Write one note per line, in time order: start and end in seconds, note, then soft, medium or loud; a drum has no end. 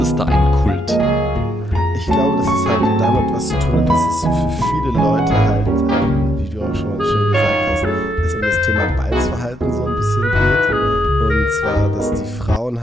0.00 0.26 B1 medium
0.00 0.16 C#3 soft
0.00 0.13 D#3 soft
0.00 0.13 F3 soft
0.00 0.14 B3 soft
0.00 0.16 B3 soft
0.00 0.17 F4 soft
0.00 0.17 G#4 medium
0.00 0.28 F5 medium
0.27 0.63 C#2 loud
0.27 0.52 C#3 medium
0.27 0.64 F3 medium
0.27 0.64 B3 medium
0.27 0.52 B3 medium
0.27 0.64 C#4 medium
0.27 0.53 F4 medium
0.27 0.64 G#4 loud
0.27 0.53 G#4 medium
0.32 0.64 G#5 medium
0.63 0.99 F#2 medium
0.63 0.88 F#3 soft
0.63 0.89 A#3 soft
0.63 0.89 F4 soft
0.63 0.89 G#4 medium
0.68 0.88 F5 medium
0.88 1.09 F3 soft
0.88 1.09 G#3 soft
0.88 1.09 A#3 medium
0.88 1.21 D#5 medium
0.99 1.35 C#2 medium
0.99 1.24 F#3 medium
0.99 1.54 F#3 loud
0.99 1.54 A#3 medium
0.99 1.24 A#3 medium
0.99 1.54 F4 medium
0.99 1.24 F4 medium
0.99 1.54 G#4 loud
0.99 1.25 G#4 medium
1.35 1.71 G#2 medium
1.35 1.60 F#3 medium
1.35 1.60 A#3 medium
1.35 1.60 F4 medium
1.35 1.61 G#4 medium
1.71 2.06 F2 medium
1.71 1.96 F#3 medium
1.71 1.96 A#3 medium
1.71 1.96 F4 medium
1.71 1.97 G#4 medium
1.75 2.07 A#5 medium
2.07 2.42 D#2 medium
2.07 2.31 D#3 soft
2.07 2.76 F#3 medium
2.07 2.76 A3 soft
2.07 2.32 C#4 soft
2.07 2.77 C#4 medium
2.07 2.32 F#4 medium
2.07 2.33 A4 medium
2.07 2.43 A5 medium
2.42 2.78 F#2 loud
2.42 2.68 D#3 medium
2.42 2.68 C#4 medium
2.42 2.68 F#4 medium
2.42 2.68 A4 medium
2.47 2.79 C#6 loud
2.66 2.76 F#3 loud
2.66 2.76 A3 loud
2.66 2.76 C4 medium
2.66 2.75 G#4 loud
2.78 3.14 G#2 medium
2.78 3.48 F#3 medium
2.78 3.04 G#3 medium
2.78 3.48 A3 soft
2.78 3.04 C4 soft
2.78 3.49 C4 medium
2.78 3.05 F#4 medium
2.78 3.05 A4 medium
2.83 3.03 A5 medium
3.03 3.36 G#5 medium
3.15 3.50 D#2 loud
3.15 3.40 G#3 medium
3.15 3.40 C4 medium
3.15 3.40 F#4 medium
3.15 3.40 A4 medium
3.50 3.86 C#2 medium
3.50 3.75 C#3 medium
3.50 4.05 E3 medium
3.50 3.75 G#3 medium
3.50 4.05 B3 medium
3.50 3.76 B3 medium
3.50 4.05 C#4 medium
3.50 3.76 E4 medium
3.50 4.05 G#4 loud
3.73 3.95 E3 medium
3.73 3.95 B3 soft
3.73 3.95 D#4 medium
3.86 4.22 E2 medium
3.86 4.11 C#3 medium
3.86 4.11 G#3 medium
3.86 4.11 B3 medium
3.86 4.12 E4 medium
3.86 4.22 B5 loud
4.22 4.57 C#2 medium
4.22 4.47 C#3 soft
4.22 4.43 E3 soft
4.22 4.47 G#3 medium
4.22 4.43 B3 soft
4.22 4.48 B3 medium
4.22 4.44 D#4 soft
4.22 4.48 E4 medium
4.22 4.58 G#5 medium
4.58 4.93 B1 loud
4.58 4.82 C#3 medium
4.58 4.83 G#3 medium
4.58 4.83 B3 medium
4.58 4.83 E4 medium
4.58 4.94 B5 medium
4.94 5.29 A#1 medium
4.94 5.18 A#2 soft
4.94 5.50 E3 medium
4.94 5.19 G#3 medium
4.94 5.51 G#3 soft
4.94 5.19 C#4 medium
4.94 5.51 C#4 medium
4.94 5.19 E4 medium
4.98 5.18 G#5 medium
5.19 5.51 F#5 medium
5.29 5.65 G#1 medium
5.29 5.54 A#2 medium
5.29 5.46 E3 medium
5.29 5.54 G#3 medium
5.29 5.46 A#3 medium
5.29 5.55 C#4 medium
5.29 5.46 C#4 medium
5.29 5.55 E4 medium
5.29 5.46 G#4 loud
5.65 6.01 D#2 medium
5.65 5.90 D#3 soft
5.65 6.35 G3 medium
5.65 5.90 A#3 medium
5.65 6.35 A#3 soft
5.65 5.91 C#4 medium
5.65 6.35 C#4 medium
5.65 5.91 G4 medium
5.89 5.98 D#3 loud
5.89 5.98 A#3 medium
5.89 5.98 C#4 medium
5.89 5.98 G4 loud
6.02 6.37 C#2 loud
6.02 6.26 D#3 medium
6.02 6.27 A#3 medium
6.02 6.27 C#4 medium
6.02 6.27 G4 medium
6.38 6.73 D#2 medium
6.61 7.07 D#3 medium
6.61 7.07 F#3 medium
6.61 7.07 A#3 medium
6.61 7.07 C#4 medium
6.61 7.08 F4 medium
6.73 7.09 F#2 medium
7.00 7.32 G#4 medium
7.09 7.44 G#2 medium
7.33 7.80 D#3 medium
7.33 7.80 F#3 medium
7.33 7.80 C#4 medium
7.33 7.79 F4 loud
7.33 7.86 C#5 loud
7.45 7.57 G2 medium
7.57 7.68 F#2 medium
7.69 7.80 D#2 medium
7.81 8.03 F#2 medium
7.81 8.02 F#3 medium
7.81 8.02 A3 medium
7.81 8.02 C#4 medium
7.81 8.03 E4 medium
7.81 8.03 G#4 medium
7.81 8.42 A4 medium
8.04 muted upright bass stroke soft
8.17 8.38 E2 medium
8.40 8.87 C5 loud
8.40 muted upright bass stroke soft
8.52 8.88 F2 medium
8.76 8.85 F3 medium
8.76 8.85 B3 medium
8.76 8.85 D#4 medium
8.76 8.85 A4 loud
8.88 9.24 C2 loud
9.11 9.21 E3 medium
9.11 9.24 F#3 medium
9.11 9.21 G#3 medium
9.11 9.24 B3 medium
9.11 9.21 D#4 medium
9.11 9.24 D#4 medium
9.11 9.24 E4 medium
9.11 9.21 F#4 loud
9.11 9.24 G#4 medium
9.24 9.46 E2 medium
9.47 muted upright bass stroke soft
9.61 9.96 D#2 medium
9.61 9.81 F#3 medium
9.61 9.81 B3 medium
9.61 9.81 D#4 medium
9.61 9.82 E4 medium
9.61 9.82 G#4 medium
9.86 10.24 G#4 medium
9.97 10.32 G#1 medium
10.22 10.74 B4 loud
10.33 10.54 F#1 loud
10.33 10.69 E3 medium
10.33 10.69 G#3 medium
10.33 10.69 D#4 medium
10.33 10.69 F#4 loud
10.55 muted upright bass stroke soft
10.68 10.80 A#1 medium
10.68 10.89 G#3 medium
10.68 10.89 A#3 soft
10.68 10.89 C#4 medium
10.68 10.89 E4 medium
10.68 10.89 G#4 medium
10.72 11.29 G#4 medium
10.80 10.92 G#1 medium
10.92 11.04 E1 medium
11.04 11.39 C#2 medium
11.30 11.75 A#4 medium
11.40 11.75 D#2 medium
11.63 12.10 D#3 loud
11.63 12.10 B3 medium
11.63 12.10 C#4 medium
11.63 12.10 G4 loud
11.76 11.97 G2 loud
11.99 12.11 G#3 medium
11.99 12.11 B3 medium
11.99 12.11 D#4 medium
11.99 12.11 F#4 medium
11.99 12.11 A#4 medium
11.99 muted upright bass stroke soft
12.12 12.36 G#2 medium
12.12 12.47 G#2 medium
12.12 12.36 F#3 medium
12.12 12.37 B3 medium
12.12 12.37 D#4 medium
12.48 12.56 F2 loud
12.48 12.56 G#2 medium
12.48 12.56 F#3 medium
12.48 12.56 B3 medium
12.48 12.56 D#4 medium
12.48 12.56 F#4 loud
12.48 12.56 G#4 loud